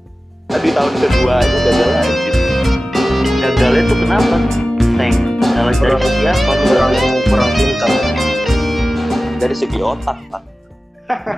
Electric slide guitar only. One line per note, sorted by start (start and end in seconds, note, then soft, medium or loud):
1.13 1.21 C5 medium
1.42 2.05 D5 medium
2.04 2.65 C5 medium
2.65 2.73 A#4 medium
2.95 3.24 G4 medium
3.25 3.54 G#4 medium
3.57 4.45 A#4 medium
6.02 6.31 C5 medium
6.33 6.97 D5 medium
6.94 7.37 C5 medium
7.40 7.54 D5 medium
7.55 7.86 D#5 medium
7.87 8.01 C5 medium
8.03 8.08 D5 medium
8.18 8.46 C5 medium
8.46 10.26 A#4 medium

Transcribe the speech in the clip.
Ah, di tahun keduanya gagal lagi Gagalnya tuh kenapa, Teng? Dari, dari Kurang- sisi apa lu gagal? kurang kurang pinter dari segi otak pak